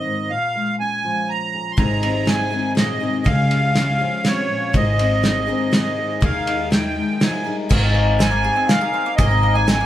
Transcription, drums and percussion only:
0, 0, Header, 1, 2, 480
1, 0, Start_track
1, 0, Key_signature, -4, "major"
1, 0, Tempo, 493827
1, 289, Time_signature, 3, 2, 24, 8
1, 9574, End_track
2, 0, Start_track
2, 0, Title_t, "Drums"
2, 1726, Note_on_c, 9, 51, 45
2, 1728, Note_on_c, 9, 36, 79
2, 1823, Note_off_c, 9, 51, 0
2, 1826, Note_off_c, 9, 36, 0
2, 1971, Note_on_c, 9, 51, 48
2, 2068, Note_off_c, 9, 51, 0
2, 2209, Note_on_c, 9, 38, 61
2, 2209, Note_on_c, 9, 51, 49
2, 2306, Note_off_c, 9, 38, 0
2, 2306, Note_off_c, 9, 51, 0
2, 2693, Note_on_c, 9, 38, 69
2, 2693, Note_on_c, 9, 51, 46
2, 2791, Note_off_c, 9, 38, 0
2, 2791, Note_off_c, 9, 51, 0
2, 3169, Note_on_c, 9, 51, 54
2, 3170, Note_on_c, 9, 36, 91
2, 3266, Note_off_c, 9, 51, 0
2, 3267, Note_off_c, 9, 36, 0
2, 3410, Note_on_c, 9, 51, 48
2, 3508, Note_off_c, 9, 51, 0
2, 3649, Note_on_c, 9, 38, 67
2, 3649, Note_on_c, 9, 51, 54
2, 3746, Note_off_c, 9, 38, 0
2, 3746, Note_off_c, 9, 51, 0
2, 4128, Note_on_c, 9, 38, 63
2, 4128, Note_on_c, 9, 51, 54
2, 4225, Note_off_c, 9, 38, 0
2, 4225, Note_off_c, 9, 51, 0
2, 4609, Note_on_c, 9, 36, 80
2, 4609, Note_on_c, 9, 51, 50
2, 4706, Note_off_c, 9, 36, 0
2, 4706, Note_off_c, 9, 51, 0
2, 4853, Note_on_c, 9, 51, 49
2, 4950, Note_off_c, 9, 51, 0
2, 5090, Note_on_c, 9, 38, 68
2, 5090, Note_on_c, 9, 51, 44
2, 5187, Note_off_c, 9, 38, 0
2, 5187, Note_off_c, 9, 51, 0
2, 5567, Note_on_c, 9, 38, 68
2, 5567, Note_on_c, 9, 51, 50
2, 5664, Note_off_c, 9, 38, 0
2, 5664, Note_off_c, 9, 51, 0
2, 6047, Note_on_c, 9, 51, 47
2, 6049, Note_on_c, 9, 36, 88
2, 6145, Note_off_c, 9, 51, 0
2, 6146, Note_off_c, 9, 36, 0
2, 6291, Note_on_c, 9, 51, 49
2, 6388, Note_off_c, 9, 51, 0
2, 6531, Note_on_c, 9, 38, 70
2, 6531, Note_on_c, 9, 51, 47
2, 6628, Note_off_c, 9, 38, 0
2, 6628, Note_off_c, 9, 51, 0
2, 7011, Note_on_c, 9, 38, 75
2, 7011, Note_on_c, 9, 51, 54
2, 7108, Note_off_c, 9, 38, 0
2, 7108, Note_off_c, 9, 51, 0
2, 7489, Note_on_c, 9, 49, 92
2, 7492, Note_on_c, 9, 36, 106
2, 7587, Note_off_c, 9, 49, 0
2, 7589, Note_off_c, 9, 36, 0
2, 7972, Note_on_c, 9, 38, 77
2, 7972, Note_on_c, 9, 42, 59
2, 8069, Note_off_c, 9, 38, 0
2, 8069, Note_off_c, 9, 42, 0
2, 8449, Note_on_c, 9, 38, 76
2, 8449, Note_on_c, 9, 42, 56
2, 8547, Note_off_c, 9, 38, 0
2, 8547, Note_off_c, 9, 42, 0
2, 8927, Note_on_c, 9, 42, 61
2, 8930, Note_on_c, 9, 36, 110
2, 9024, Note_off_c, 9, 42, 0
2, 9027, Note_off_c, 9, 36, 0
2, 9407, Note_on_c, 9, 38, 82
2, 9407, Note_on_c, 9, 42, 55
2, 9505, Note_off_c, 9, 38, 0
2, 9505, Note_off_c, 9, 42, 0
2, 9574, End_track
0, 0, End_of_file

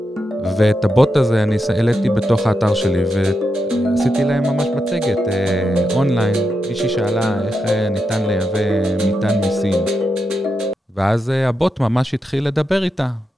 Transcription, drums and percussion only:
0, 0, Header, 1, 2, 480
1, 0, Start_track
1, 0, Tempo, 293542
1, 281, Time_signature, 12, 3, 24, 8
1, 17552, End_track
2, 0, Start_track
2, 0, Title_t, "Drums"
2, 3151, Note_on_c, 9, 70, 57
2, 3315, Note_off_c, 9, 70, 0
2, 3630, Note_on_c, 9, 70, 45
2, 3794, Note_off_c, 9, 70, 0
2, 3885, Note_on_c, 9, 70, 62
2, 4048, Note_off_c, 9, 70, 0
2, 4367, Note_on_c, 9, 70, 40
2, 4530, Note_off_c, 9, 70, 0
2, 4591, Note_on_c, 9, 70, 57
2, 4754, Note_off_c, 9, 70, 0
2, 5077, Note_on_c, 9, 70, 46
2, 5241, Note_off_c, 9, 70, 0
2, 5300, Note_on_c, 9, 70, 56
2, 5464, Note_off_c, 9, 70, 0
2, 5797, Note_on_c, 9, 70, 42
2, 5961, Note_off_c, 9, 70, 0
2, 6050, Note_on_c, 9, 70, 54
2, 6213, Note_off_c, 9, 70, 0
2, 6535, Note_on_c, 9, 70, 42
2, 6698, Note_off_c, 9, 70, 0
2, 6776, Note_on_c, 9, 70, 59
2, 6940, Note_off_c, 9, 70, 0
2, 7268, Note_on_c, 9, 70, 46
2, 7432, Note_off_c, 9, 70, 0
2, 7510, Note_on_c, 9, 70, 70
2, 7674, Note_off_c, 9, 70, 0
2, 7963, Note_on_c, 9, 70, 57
2, 8127, Note_off_c, 9, 70, 0
2, 8205, Note_on_c, 9, 70, 63
2, 8368, Note_off_c, 9, 70, 0
2, 8683, Note_on_c, 9, 70, 56
2, 8847, Note_off_c, 9, 70, 0
2, 8934, Note_on_c, 9, 70, 69
2, 9097, Note_off_c, 9, 70, 0
2, 9420, Note_on_c, 9, 70, 55
2, 9584, Note_off_c, 9, 70, 0
2, 9643, Note_on_c, 9, 70, 75
2, 9806, Note_off_c, 9, 70, 0
2, 10142, Note_on_c, 9, 70, 52
2, 10306, Note_off_c, 9, 70, 0
2, 10367, Note_on_c, 9, 70, 76
2, 10531, Note_off_c, 9, 70, 0
2, 10845, Note_on_c, 9, 70, 57
2, 11009, Note_off_c, 9, 70, 0
2, 11093, Note_on_c, 9, 70, 64
2, 11257, Note_off_c, 9, 70, 0
2, 11564, Note_on_c, 9, 70, 49
2, 11728, Note_off_c, 9, 70, 0
2, 11797, Note_on_c, 9, 70, 65
2, 11960, Note_off_c, 9, 70, 0
2, 12296, Note_on_c, 9, 70, 50
2, 12459, Note_off_c, 9, 70, 0
2, 12542, Note_on_c, 9, 70, 67
2, 12705, Note_off_c, 9, 70, 0
2, 13023, Note_on_c, 9, 70, 51
2, 13187, Note_off_c, 9, 70, 0
2, 13265, Note_on_c, 9, 70, 76
2, 13428, Note_off_c, 9, 70, 0
2, 13745, Note_on_c, 9, 70, 52
2, 13909, Note_off_c, 9, 70, 0
2, 13981, Note_on_c, 9, 70, 63
2, 14144, Note_off_c, 9, 70, 0
2, 14461, Note_on_c, 9, 70, 53
2, 14624, Note_off_c, 9, 70, 0
2, 14705, Note_on_c, 9, 70, 77
2, 14868, Note_off_c, 9, 70, 0
2, 15190, Note_on_c, 9, 70, 63
2, 15353, Note_off_c, 9, 70, 0
2, 15416, Note_on_c, 9, 70, 75
2, 15579, Note_off_c, 9, 70, 0
2, 15893, Note_on_c, 9, 70, 59
2, 16056, Note_off_c, 9, 70, 0
2, 16141, Note_on_c, 9, 70, 80
2, 16305, Note_off_c, 9, 70, 0
2, 16620, Note_on_c, 9, 70, 67
2, 16783, Note_off_c, 9, 70, 0
2, 16854, Note_on_c, 9, 70, 72
2, 17018, Note_off_c, 9, 70, 0
2, 17330, Note_on_c, 9, 70, 60
2, 17493, Note_off_c, 9, 70, 0
2, 17552, End_track
0, 0, End_of_file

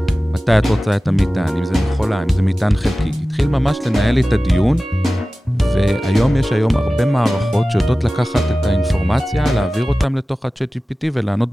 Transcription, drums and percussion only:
0, 0, Header, 1, 2, 480
1, 0, Start_track
1, 0, Key_signature, -6, "minor"
1, 0, Tempo, 550964
1, 1039, Time_signature, 4, 2, 24, 8
1, 8747, End_track
2, 0, Start_track
2, 0, Title_t, "Drums"
2, 72, Note_on_c, 9, 42, 70
2, 74, Note_on_c, 9, 36, 101
2, 160, Note_off_c, 9, 42, 0
2, 161, Note_off_c, 9, 36, 0
2, 315, Note_on_c, 9, 42, 60
2, 402, Note_off_c, 9, 42, 0
2, 557, Note_on_c, 9, 42, 82
2, 561, Note_on_c, 9, 38, 107
2, 644, Note_off_c, 9, 42, 0
2, 648, Note_off_c, 9, 38, 0
2, 800, Note_on_c, 9, 42, 55
2, 887, Note_off_c, 9, 42, 0
2, 1033, Note_on_c, 9, 42, 89
2, 1034, Note_on_c, 9, 36, 106
2, 1120, Note_off_c, 9, 42, 0
2, 1122, Note_off_c, 9, 36, 0
2, 1281, Note_on_c, 9, 42, 61
2, 1368, Note_off_c, 9, 42, 0
2, 1516, Note_on_c, 9, 42, 82
2, 1520, Note_on_c, 9, 38, 103
2, 1604, Note_off_c, 9, 42, 0
2, 1607, Note_off_c, 9, 38, 0
2, 1761, Note_on_c, 9, 42, 59
2, 1848, Note_off_c, 9, 42, 0
2, 1997, Note_on_c, 9, 42, 81
2, 1998, Note_on_c, 9, 36, 98
2, 2085, Note_off_c, 9, 36, 0
2, 2085, Note_off_c, 9, 42, 0
2, 2240, Note_on_c, 9, 42, 60
2, 2327, Note_off_c, 9, 42, 0
2, 2359, Note_on_c, 9, 36, 80
2, 2447, Note_off_c, 9, 36, 0
2, 2479, Note_on_c, 9, 36, 72
2, 2484, Note_on_c, 9, 42, 86
2, 2487, Note_on_c, 9, 38, 103
2, 2566, Note_off_c, 9, 36, 0
2, 2571, Note_off_c, 9, 42, 0
2, 2574, Note_off_c, 9, 38, 0
2, 2600, Note_on_c, 9, 36, 67
2, 2687, Note_off_c, 9, 36, 0
2, 2722, Note_on_c, 9, 42, 57
2, 2809, Note_off_c, 9, 42, 0
2, 2959, Note_on_c, 9, 36, 117
2, 2962, Note_on_c, 9, 42, 83
2, 3046, Note_off_c, 9, 36, 0
2, 3049, Note_off_c, 9, 42, 0
2, 3203, Note_on_c, 9, 42, 55
2, 3290, Note_off_c, 9, 42, 0
2, 3328, Note_on_c, 9, 38, 30
2, 3415, Note_off_c, 9, 38, 0
2, 3432, Note_on_c, 9, 42, 77
2, 3435, Note_on_c, 9, 38, 108
2, 3519, Note_off_c, 9, 42, 0
2, 3523, Note_off_c, 9, 38, 0
2, 3674, Note_on_c, 9, 42, 52
2, 3762, Note_off_c, 9, 42, 0
2, 3913, Note_on_c, 9, 42, 75
2, 3918, Note_on_c, 9, 36, 108
2, 4000, Note_off_c, 9, 42, 0
2, 4005, Note_off_c, 9, 36, 0
2, 4157, Note_on_c, 9, 42, 52
2, 4244, Note_off_c, 9, 42, 0
2, 4392, Note_on_c, 9, 42, 80
2, 4396, Note_on_c, 9, 38, 102
2, 4479, Note_off_c, 9, 42, 0
2, 4483, Note_off_c, 9, 38, 0
2, 4639, Note_on_c, 9, 42, 58
2, 4726, Note_off_c, 9, 42, 0
2, 4873, Note_on_c, 9, 42, 86
2, 4877, Note_on_c, 9, 36, 108
2, 4960, Note_off_c, 9, 42, 0
2, 4964, Note_off_c, 9, 36, 0
2, 5115, Note_on_c, 9, 42, 63
2, 5202, Note_off_c, 9, 42, 0
2, 5246, Note_on_c, 9, 38, 30
2, 5333, Note_off_c, 9, 38, 0
2, 5358, Note_on_c, 9, 42, 84
2, 5362, Note_on_c, 9, 38, 106
2, 5445, Note_off_c, 9, 42, 0
2, 5449, Note_off_c, 9, 38, 0
2, 5598, Note_on_c, 9, 42, 55
2, 5685, Note_off_c, 9, 42, 0
2, 5839, Note_on_c, 9, 36, 110
2, 5840, Note_on_c, 9, 42, 79
2, 5926, Note_off_c, 9, 36, 0
2, 5927, Note_off_c, 9, 42, 0
2, 6081, Note_on_c, 9, 42, 59
2, 6168, Note_off_c, 9, 42, 0
2, 6319, Note_on_c, 9, 42, 86
2, 6323, Note_on_c, 9, 38, 109
2, 6406, Note_off_c, 9, 42, 0
2, 6410, Note_off_c, 9, 38, 0
2, 6556, Note_on_c, 9, 42, 61
2, 6643, Note_off_c, 9, 42, 0
2, 6797, Note_on_c, 9, 36, 117
2, 6798, Note_on_c, 9, 42, 85
2, 6884, Note_off_c, 9, 36, 0
2, 6885, Note_off_c, 9, 42, 0
2, 7041, Note_on_c, 9, 42, 63
2, 7129, Note_off_c, 9, 42, 0
2, 7280, Note_on_c, 9, 42, 76
2, 7283, Note_on_c, 9, 38, 108
2, 7367, Note_off_c, 9, 42, 0
2, 7370, Note_off_c, 9, 38, 0
2, 7517, Note_on_c, 9, 42, 57
2, 7604, Note_off_c, 9, 42, 0
2, 7755, Note_on_c, 9, 36, 101
2, 7756, Note_on_c, 9, 42, 75
2, 7843, Note_off_c, 9, 36, 0
2, 7844, Note_off_c, 9, 42, 0
2, 7997, Note_on_c, 9, 42, 58
2, 8084, Note_off_c, 9, 42, 0
2, 8236, Note_on_c, 9, 42, 77
2, 8240, Note_on_c, 9, 38, 104
2, 8323, Note_off_c, 9, 42, 0
2, 8327, Note_off_c, 9, 38, 0
2, 8482, Note_on_c, 9, 42, 57
2, 8569, Note_off_c, 9, 42, 0
2, 8716, Note_on_c, 9, 42, 83
2, 8718, Note_on_c, 9, 36, 109
2, 8747, Note_off_c, 9, 36, 0
2, 8747, Note_off_c, 9, 42, 0
2, 8747, End_track
0, 0, End_of_file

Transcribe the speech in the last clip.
מתי את רוצה את המטען, אם זה מכולה, אם זה מטען חלקי. התחיל ממש לנהל את הדיון, והיום יש היום הרבה מערכות שיודעות לקחת את האינפורמציה, להעביר אותם לתוך ה-chat GPT ולענות